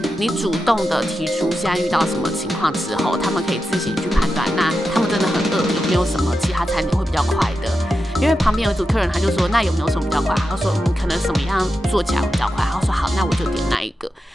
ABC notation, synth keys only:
X:1
M:4/4
L:1/16
Q:"Swing 16ths" 1/4=122
K:Eb
V:1 name="Synth keys"
[F,B,DEG] z [F,B,DEG] z8 [F,B,DEG] z4 | [A,CEGB]2 [A,CEG] z4 z [A,CEGB]2 [A,CEGB] z4 z | [A,CEGB]2 [A,CEGB] z [A,CEGB]2 [A,CEGB] z [A,CEGB]2 [A,CEGB]2 [A,CEGB]2 [A,CEGB]2 | [F,B,DEG]2 [F,B,DEG] z12 z |
[F,B,DEG] z [F,B,DEG] z8 [F,B,DEG] z4 | [A,CEGB]2 [A,CEGB] z12 z | [A,C_DFc] z [A,CDFc] z8 z2 [A,DFc_d]3 |]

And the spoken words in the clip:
你主动的提出现在遇到什么情况之后，他们可以自行去判断。那他们真的很饿，有没有什么其他餐点会比较快的？因为旁边有一组客人，他就说：“那有没有什么比较快？”他说：“嗯，可能什么样做起来会比较快。”他说：“好，那我就点那一个。”